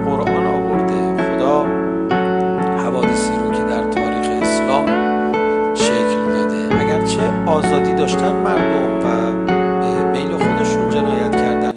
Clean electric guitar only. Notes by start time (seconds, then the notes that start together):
Already playing: A4
0.27 F#4
1.18 E4
2.11 F#4
3.03 A4
3.97 F#4
4.41 E4
4.87 F#4
5.34 A4
5.80 B4
6.71 A4
7.64 F#4
8.57 E4
9.49 F#4
10.41 A4
11.01 G#4
11.33 F#4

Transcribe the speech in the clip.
قرآن آورده خدا حوادثی رو که در تاریخ اسلام شکل داده اگرچه آزادی داشتن مردم و میل خودشون جنایت کردن